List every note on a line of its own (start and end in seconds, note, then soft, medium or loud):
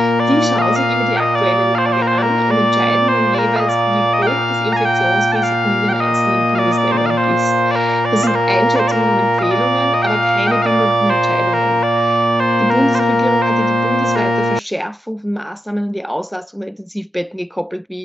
0.00 14.59 A#2 medium
0.00 14.59 A#3 medium
0.00 0.20 A#4 medium
0.20 0.59 D5 medium
0.59 0.76 D#5 loud
0.59 0.62 F5 loud
0.76 1.17 F5 loud
1.17 1.35 D#5 medium
1.17 1.20 G5 medium
1.35 1.75 D5 medium
1.75 1.86 C5 medium
1.75 1.78 F5 medium
1.86 1.93 D5 medium
1.93 2.02 C5 loud
2.02 2.07 A#4 medium
2.07 2.18 C5 loud
2.18 2.23 D5 medium
2.23 2.51 A#4 medium
2.51 3.09 D5 loud
3.09 3.35 C5 medium
3.35 3.56 A#4 medium
3.35 3.38 D5 medium
3.56 3.68 D#5 medium
3.56 3.60 F5 medium
3.68 4.13 D5 medium
4.13 4.22 D#5 medium
4.22 4.27 G5 loud
4.27 4.73 F5 loud
4.73 4.77 A#5 medium
4.77 4.85 G#5 medium
4.85 5.32 G5 loud
5.32 5.43 G5 medium
5.32 5.36 A5 medium
5.43 5.89 F5 loud
5.89 6.01 F5 medium
5.89 5.93 G5 medium
6.01 6.55 D#5 medium
6.55 6.72 D5 medium
6.55 6.59 F5 medium
6.72 6.77 D#5 medium
6.77 6.92 D5 loud
6.92 6.98 C5 medium
6.98 7.06 D5 loud
7.06 7.10 F5 medium
7.10 7.18 D5 medium
7.18 7.71 C5 medium
7.71 7.76 D5 medium
7.76 8.05 A#4 medium
8.05 8.24 D5 medium
8.24 8.35 C5 medium
8.24 8.27 F5 medium
8.35 8.76 A#4 medium
8.76 8.88 C5 medium
8.76 8.80 D5 medium
8.88 9.39 A#4 medium
8.88 8.92 D5 medium
9.39 9.43 F5 medium
9.43 9.51 D#5 medium
9.51 9.93 D5 medium
9.93 10.03 D#5 medium
10.03 10.07 G5 loud
10.07 10.47 F5 loud
10.47 10.51 G5 loud
10.51 10.63 D#5 loud
10.63 11.10 D5 loud
10.63 10.66 F5 loud
11.10 11.53 C5 loud
11.53 11.83 A#4 medium
11.83 12.40 D5 medium
12.40 12.70 C5 medium
12.70 12.95 A#4 medium
12.95 12.99 C5 medium
12.99 13.42 A#4 medium
13.42 14.15 C5 medium
14.15 14.59 A#4 medium